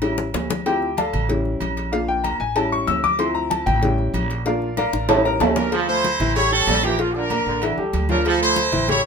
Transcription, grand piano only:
0.02 G3 C#4 E4
0.66 F3 C4 E4 G4 G5
0.98 A4 D5 F5 A5
1.29 G3 C#4 E4
1.92 A#3 D4 F4 F5
2.08 G5
2.24 A#5
2.40 G#5
2.56 G3 C#4 E4 A5
2.72 C#6
2.87 E6
3.04 D6
3.19 F3 C4 E4 C6
3.35 A#5
3.50 A5
3.66 G5
3.82 G3 C#4 E4
4.46 A#3 D4 F4 A#4 D5 F5
4.78 A#4 D5 F5 A#5
5.09 G3 C#4 E4 A4 C#5 E5 A5
5.25 A#4 A#5
5.41 A4 C#5 E5 A5
5.88 A3 A4 C5
6.20 E3 E4 E5
6.36 G3 G4 A4
6.52 G3 G4 A4
6.83 F3 F4 F5
6.99 F3 F4 F5
7.31 A#3 A#4 D5
7.63 E3 E4 E5
7.78 G3 G4 A4
8.09 F3 F4 F5
8.42 A3 A4 C5
8.72 E3 E4 E5
8.88 G3 G4 A4

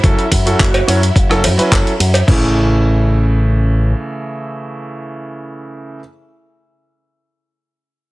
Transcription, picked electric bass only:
0.03 F#1
0.32 F#2
0.60 F#1
0.88 F#2
1.16 F#1
1.44 F#2
1.59 muted picked electric bass stroke
1.72 F#1
2.00 F#2
2.28 A1

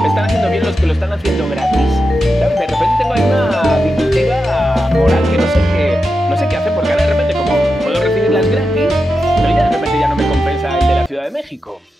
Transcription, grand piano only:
Already playing: G3 A#3 D4 F4 A4
1.24 G3 A#3 D4 F4 A#4
1.71 G3 A#3 D4 E4 A4
3.15 G3 A#3 D4 E4 A4
3.62 G3 C4 D4 D#4 A4
5.07 G3 A#3 D4 E4 A4
5.55 G3 C4 D4 D#4 A4
7.45 G3 C4 D4 D#4 A4
8.26 G3 C4 D4 D#4 G4
9.36 G3 C4 D4 D#4 A4
10.17 G3 C4 D4 D#4 A4

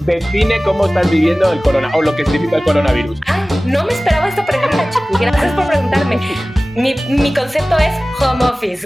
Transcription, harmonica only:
0.25 F5
0.45 D5
0.67 A4
0.87 F4
1.07 F5
1.26 D5
1.46 A4
1.68 F4
1.89 F5
2.08 D5
2.28 E4 F#4 A4
2.48 F4
2.69 D4
3.92 F5
4.54 D5
4.75 A4
5.15 D4
5.77 A4
5.96 F#4
7.60 F#4
7.80 A4
8.01 B4
8.21 E5

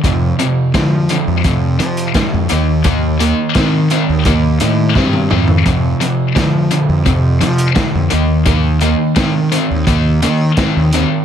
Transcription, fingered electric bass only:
0.05 F2
0.75 F3
1.27 F2
1.79 F3
2.33 F2
2.51 D#2
3.56 D#3
4.09 D#2
4.61 A2
4.96 G2
5.32 F2
5.66 F2
6.37 F3
6.89 F2
7.42 F3
7.94 F2
8.12 D#2
9.17 D#3
9.70 D#2
10.23 D#3
10.76 D#2

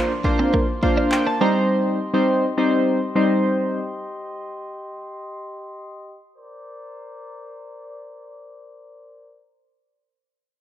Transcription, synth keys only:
Already playing: A#3 D4 F4 C5
0.24 A#3 D4 F4 C5
0.83 A#3 D4 F4 C5 F5
1.12 G5
1.26 A5
1.41 G3 C4 D#4 C5 A#5
2.14 G3 C4 D#4 C5
2.57 G3 C4 D#4 C5
3.15 G3 C4 D#4 C5

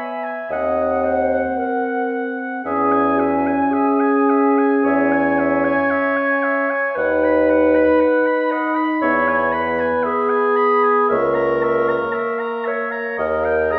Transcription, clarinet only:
Already playing: E5
0.50 D#5
1.04 C5
1.57 A#4
2.64 G#4
3.18 F#4
3.71 G#4
4.84 C#5
6.95 B4
8.51 D#5
9.02 C#5
9.54 B4
10.05 G#4
11.09 A#4
12.68 C#5
13.19 A#4
13.71 G#4

